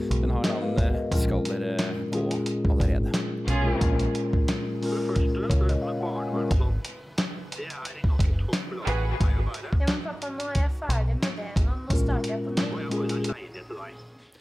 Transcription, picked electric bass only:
0, 0, Header, 1, 2, 480
1, 0, Start_track
1, 0, Tempo, 674157
1, 794, Time_signature, 4, 2, 24, 8
1, 9487, End_track
2, 0, Start_track
2, 0, Title_t, "Picked electric bass"
2, 0, Program_c, 0, 34
2, 75, Note_on_c, 0, 35, 94
2, 256, Note_off_c, 0, 35, 0
2, 553, Note_on_c, 0, 32, 95
2, 653, Note_off_c, 0, 32, 0
2, 794, Note_on_c, 0, 34, 106
2, 976, Note_off_c, 0, 34, 0
2, 1995, Note_on_c, 0, 32, 100
2, 2176, Note_off_c, 0, 32, 0
2, 2473, Note_on_c, 0, 35, 93
2, 2655, Note_off_c, 0, 35, 0
2, 2714, Note_on_c, 0, 34, 108
2, 2896, Note_off_c, 0, 34, 0
2, 3914, Note_on_c, 0, 37, 87
2, 4096, Note_off_c, 0, 37, 0
2, 4635, Note_on_c, 0, 32, 105
2, 4816, Note_off_c, 0, 32, 0
2, 5833, Note_on_c, 0, 30, 86
2, 6015, Note_off_c, 0, 30, 0
2, 6315, Note_on_c, 0, 33, 100
2, 6496, Note_off_c, 0, 33, 0
2, 6554, Note_on_c, 0, 32, 111
2, 6736, Note_off_c, 0, 32, 0
2, 7752, Note_on_c, 0, 35, 94
2, 7935, Note_off_c, 0, 35, 0
2, 8232, Note_on_c, 0, 32, 91
2, 8332, Note_off_c, 0, 32, 0
2, 8474, Note_on_c, 0, 34, 100
2, 8656, Note_off_c, 0, 34, 0
2, 9487, End_track
0, 0, End_of_file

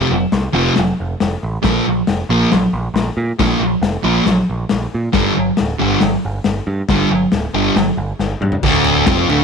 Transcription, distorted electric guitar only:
0, 0, Header, 1, 2, 480
1, 0, Start_track
1, 0, Tempo, 436999
1, 1811, Time_signature, 4, 2, 24, 8
1, 10363, End_track
2, 0, Start_track
2, 0, Title_t, "Distorted electric guitar"
2, 0, Program_c, 0, 30
2, 582, Note_on_c, 0, 41, 82
2, 598, Note_on_c, 0, 48, 92
2, 605, Note_on_c, 0, 53, 108
2, 788, Note_off_c, 0, 41, 0
2, 796, Note_off_c, 0, 48, 0
2, 799, Note_off_c, 0, 53, 0
2, 1786, Note_on_c, 0, 46, 88
2, 1797, Note_on_c, 0, 53, 77
2, 1800, Note_on_c, 0, 58, 105
2, 1991, Note_off_c, 0, 46, 0
2, 1996, Note_off_c, 0, 53, 0
2, 1998, Note_off_c, 0, 58, 0
2, 2527, Note_on_c, 0, 46, 90
2, 2540, Note_on_c, 0, 58, 114
2, 2543, Note_on_c, 0, 53, 93
2, 2722, Note_off_c, 0, 46, 0
2, 2728, Note_off_c, 0, 58, 0
2, 2730, Note_off_c, 0, 53, 0
2, 3723, Note_on_c, 0, 46, 97
2, 3727, Note_on_c, 0, 53, 88
2, 3738, Note_on_c, 0, 58, 101
2, 3920, Note_off_c, 0, 46, 0
2, 3922, Note_off_c, 0, 53, 0
2, 3927, Note_off_c, 0, 58, 0
2, 4431, Note_on_c, 0, 46, 96
2, 4434, Note_on_c, 0, 53, 107
2, 4445, Note_on_c, 0, 58, 116
2, 4634, Note_off_c, 0, 46, 0
2, 4636, Note_off_c, 0, 53, 0
2, 4641, Note_off_c, 0, 58, 0
2, 5632, Note_on_c, 0, 43, 95
2, 5644, Note_on_c, 0, 50, 92
2, 5650, Note_on_c, 0, 55, 100
2, 5835, Note_off_c, 0, 43, 0
2, 5841, Note_off_c, 0, 50, 0
2, 5844, Note_off_c, 0, 55, 0
2, 6362, Note_on_c, 0, 43, 96
2, 6372, Note_on_c, 0, 50, 97
2, 6374, Note_on_c, 0, 55, 103
2, 6560, Note_off_c, 0, 43, 0
2, 6564, Note_off_c, 0, 50, 0
2, 6565, Note_off_c, 0, 55, 0
2, 7571, Note_on_c, 0, 43, 85
2, 7571, Note_on_c, 0, 50, 92
2, 7578, Note_on_c, 0, 55, 105
2, 7763, Note_off_c, 0, 50, 0
2, 7764, Note_off_c, 0, 43, 0
2, 7767, Note_off_c, 0, 55, 0
2, 8283, Note_on_c, 0, 43, 104
2, 8284, Note_on_c, 0, 50, 105
2, 8293, Note_on_c, 0, 55, 115
2, 8479, Note_off_c, 0, 43, 0
2, 8480, Note_off_c, 0, 50, 0
2, 8484, Note_off_c, 0, 55, 0
2, 9486, Note_on_c, 0, 38, 96
2, 9503, Note_on_c, 0, 50, 90
2, 9959, Note_off_c, 0, 38, 0
2, 9964, Note_on_c, 0, 41, 90
2, 9967, Note_off_c, 0, 50, 0
2, 9974, Note_on_c, 0, 53, 95
2, 10198, Note_off_c, 0, 41, 0
2, 10203, Note_off_c, 0, 53, 0
2, 10210, Note_on_c, 0, 38, 91
2, 10216, Note_on_c, 0, 50, 95
2, 10363, Note_off_c, 0, 38, 0
2, 10363, Note_off_c, 0, 50, 0
2, 10363, End_track
0, 0, End_of_file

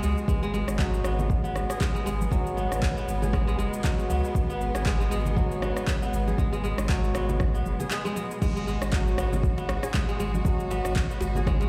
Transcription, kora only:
0, 0, Header, 1, 2, 480
1, 0, Start_track
1, 0, Key_signature, 5, "minor"
1, 0, Tempo, 508475
1, 266, Time_signature, 4, 2, 24, 8
1, 11029, End_track
2, 0, Start_track
2, 0, Title_t, "Kora"
2, 0, Program_c, 0, 46
2, 0, Note_on_c, 0, 59, 72
2, 0, Note_on_c, 0, 68, 79
2, 29, Note_on_c, 0, 56, 100
2, 256, Note_off_c, 0, 56, 0
2, 268, Note_on_c, 0, 56, 94
2, 392, Note_off_c, 0, 56, 0
2, 403, Note_on_c, 0, 56, 103
2, 496, Note_off_c, 0, 56, 0
2, 507, Note_on_c, 0, 56, 103
2, 746, Note_on_c, 0, 54, 84
2, 970, Note_off_c, 0, 68, 0
2, 980, Note_off_c, 0, 59, 0
2, 984, Note_on_c, 0, 59, 82
2, 1355, Note_off_c, 0, 59, 0
2, 1359, Note_on_c, 0, 59, 73
2, 1600, Note_on_c, 0, 68, 81
2, 1693, Note_off_c, 0, 56, 0
2, 1704, Note_on_c, 0, 56, 101
2, 1829, Note_off_c, 0, 56, 0
2, 1840, Note_on_c, 0, 56, 102
2, 1932, Note_off_c, 0, 56, 0
2, 1943, Note_on_c, 0, 56, 102
2, 2176, Note_off_c, 0, 54, 0
2, 2188, Note_on_c, 0, 54, 79
2, 2422, Note_off_c, 0, 59, 0
2, 2426, Note_on_c, 0, 59, 76
2, 2798, Note_off_c, 0, 59, 0
2, 2801, Note_on_c, 0, 59, 79
2, 2888, Note_off_c, 0, 68, 0
2, 3040, Note_on_c, 0, 68, 73
2, 3133, Note_off_c, 0, 56, 0
2, 3144, Note_on_c, 0, 56, 105
2, 3268, Note_off_c, 0, 56, 0
2, 3280, Note_on_c, 0, 56, 103
2, 3374, Note_off_c, 0, 56, 0
2, 3385, Note_on_c, 0, 56, 113
2, 3614, Note_off_c, 0, 54, 0
2, 3626, Note_on_c, 0, 54, 83
2, 3864, Note_off_c, 0, 59, 0
2, 3867, Note_on_c, 0, 59, 80
2, 4241, Note_off_c, 0, 59, 0
2, 4244, Note_on_c, 0, 59, 80
2, 4328, Note_off_c, 0, 68, 0
2, 4483, Note_on_c, 0, 68, 77
2, 4575, Note_off_c, 0, 56, 0
2, 4587, Note_on_c, 0, 56, 109
2, 4710, Note_off_c, 0, 56, 0
2, 4721, Note_on_c, 0, 56, 101
2, 4814, Note_off_c, 0, 56, 0
2, 4825, Note_on_c, 0, 56, 106
2, 5054, Note_off_c, 0, 54, 0
2, 5066, Note_on_c, 0, 54, 84
2, 5304, Note_off_c, 0, 59, 0
2, 5308, Note_on_c, 0, 59, 83
2, 5679, Note_off_c, 0, 59, 0
2, 5683, Note_on_c, 0, 59, 77
2, 5771, Note_off_c, 0, 68, 0
2, 5924, Note_on_c, 0, 68, 78
2, 6017, Note_off_c, 0, 56, 0
2, 6029, Note_on_c, 0, 56, 101
2, 6149, Note_off_c, 0, 56, 0
2, 6161, Note_on_c, 0, 56, 108
2, 6253, Note_off_c, 0, 56, 0
2, 6264, Note_on_c, 0, 56, 108
2, 6493, Note_off_c, 0, 54, 0
2, 6504, Note_on_c, 0, 54, 86
2, 6742, Note_off_c, 0, 59, 0
2, 6746, Note_on_c, 0, 59, 75
2, 7118, Note_off_c, 0, 59, 0
2, 7122, Note_on_c, 0, 59, 75
2, 7211, Note_off_c, 0, 68, 0
2, 7361, Note_on_c, 0, 68, 81
2, 7454, Note_off_c, 0, 56, 0
2, 7465, Note_on_c, 0, 56, 98
2, 7588, Note_off_c, 0, 56, 0
2, 7599, Note_on_c, 0, 56, 104
2, 7692, Note_off_c, 0, 56, 0
2, 7703, Note_on_c, 0, 56, 99
2, 7934, Note_off_c, 0, 56, 0
2, 7945, Note_on_c, 0, 56, 105
2, 8071, Note_off_c, 0, 56, 0
2, 8082, Note_on_c, 0, 56, 106
2, 8175, Note_off_c, 0, 56, 0
2, 8187, Note_on_c, 0, 56, 103
2, 8413, Note_off_c, 0, 54, 0
2, 8425, Note_on_c, 0, 54, 85
2, 8648, Note_off_c, 0, 68, 0
2, 8662, Note_off_c, 0, 59, 0
2, 8666, Note_on_c, 0, 59, 81
2, 9038, Note_off_c, 0, 59, 0
2, 9042, Note_on_c, 0, 59, 75
2, 9281, Note_on_c, 0, 68, 83
2, 9374, Note_off_c, 0, 56, 0
2, 9386, Note_on_c, 0, 56, 95
2, 9509, Note_off_c, 0, 56, 0
2, 9521, Note_on_c, 0, 56, 104
2, 9614, Note_off_c, 0, 56, 0
2, 9625, Note_on_c, 0, 56, 104
2, 9852, Note_off_c, 0, 54, 0
2, 9863, Note_on_c, 0, 54, 80
2, 10101, Note_off_c, 0, 59, 0
2, 10105, Note_on_c, 0, 59, 81
2, 10477, Note_off_c, 0, 59, 0
2, 10480, Note_on_c, 0, 59, 79
2, 10569, Note_off_c, 0, 68, 0
2, 10721, Note_on_c, 0, 68, 78
2, 10815, Note_off_c, 0, 56, 0
2, 10826, Note_on_c, 0, 56, 107
2, 10950, Note_off_c, 0, 56, 0
2, 10962, Note_on_c, 0, 56, 99
2, 11029, Note_off_c, 0, 54, 0
2, 11029, Note_off_c, 0, 56, 0
2, 11029, Note_off_c, 0, 59, 0
2, 11029, Note_off_c, 0, 68, 0
2, 11029, End_track
0, 0, End_of_file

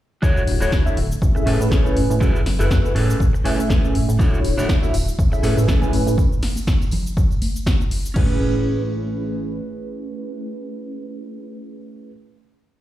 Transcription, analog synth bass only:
0, 0, Header, 1, 2, 480
1, 0, Start_track
1, 0, Key_signature, 3, "major"
1, 0, Tempo, 495868
1, 221, Time_signature, 4, 2, 24, 8
1, 12395, End_track
2, 0, Start_track
2, 0, Title_t, "Analog synth bass"
2, 0, Program_c, 0, 38
2, 219, Note_on_c, 0, 38, 97
2, 326, Note_off_c, 0, 38, 0
2, 459, Note_on_c, 0, 26, 97
2, 566, Note_off_c, 0, 26, 0
2, 592, Note_on_c, 0, 26, 99
2, 679, Note_off_c, 0, 26, 0
2, 699, Note_on_c, 0, 38, 90
2, 806, Note_off_c, 0, 38, 0
2, 942, Note_on_c, 0, 26, 84
2, 1138, Note_off_c, 0, 26, 0
2, 1179, Note_on_c, 0, 33, 93
2, 1286, Note_off_c, 0, 33, 0
2, 1420, Note_on_c, 0, 45, 109
2, 1526, Note_off_c, 0, 45, 0
2, 1553, Note_on_c, 0, 45, 84
2, 1639, Note_off_c, 0, 45, 0
2, 1659, Note_on_c, 0, 33, 91
2, 1903, Note_on_c, 0, 45, 80
2, 1918, Note_off_c, 0, 33, 0
2, 2008, Note_off_c, 0, 45, 0
2, 2034, Note_on_c, 0, 45, 82
2, 2120, Note_off_c, 0, 45, 0
2, 2139, Note_on_c, 0, 42, 102
2, 2246, Note_off_c, 0, 42, 0
2, 2276, Note_on_c, 0, 30, 42
2, 2361, Note_off_c, 0, 30, 0
2, 2383, Note_on_c, 0, 30, 98
2, 2487, Note_off_c, 0, 30, 0
2, 2516, Note_on_c, 0, 30, 98
2, 2601, Note_off_c, 0, 30, 0
2, 2620, Note_on_c, 0, 42, 96
2, 2726, Note_off_c, 0, 42, 0
2, 2861, Note_on_c, 0, 45, 83
2, 3058, Note_off_c, 0, 45, 0
2, 3100, Note_on_c, 0, 33, 93
2, 3206, Note_off_c, 0, 33, 0
2, 3233, Note_on_c, 0, 45, 41
2, 3319, Note_off_c, 0, 45, 0
2, 3340, Note_on_c, 0, 45, 102
2, 3446, Note_off_c, 0, 45, 0
2, 3473, Note_on_c, 0, 45, 90
2, 3559, Note_off_c, 0, 45, 0
2, 3581, Note_on_c, 0, 33, 90
2, 3821, Note_on_c, 0, 45, 85
2, 3835, Note_off_c, 0, 33, 0
2, 3926, Note_off_c, 0, 45, 0
2, 3954, Note_on_c, 0, 45, 82
2, 4040, Note_off_c, 0, 45, 0
2, 4060, Note_on_c, 0, 38, 102
2, 4166, Note_off_c, 0, 38, 0
2, 4300, Note_on_c, 0, 26, 96
2, 4406, Note_off_c, 0, 26, 0
2, 4432, Note_on_c, 0, 26, 101
2, 4519, Note_off_c, 0, 26, 0
2, 4541, Note_on_c, 0, 38, 95
2, 4646, Note_off_c, 0, 38, 0
2, 4782, Note_on_c, 0, 26, 83
2, 4978, Note_off_c, 0, 26, 0
2, 5022, Note_on_c, 0, 33, 97
2, 5127, Note_off_c, 0, 33, 0
2, 5260, Note_on_c, 0, 45, 103
2, 5366, Note_off_c, 0, 45, 0
2, 5391, Note_on_c, 0, 45, 86
2, 5478, Note_off_c, 0, 45, 0
2, 5502, Note_on_c, 0, 33, 85
2, 5741, Note_on_c, 0, 45, 79
2, 5755, Note_off_c, 0, 33, 0
2, 5846, Note_off_c, 0, 45, 0
2, 5872, Note_on_c, 0, 45, 84
2, 5959, Note_off_c, 0, 45, 0
2, 7898, Note_on_c, 0, 33, 104
2, 9301, Note_off_c, 0, 33, 0
2, 12395, End_track
0, 0, End_of_file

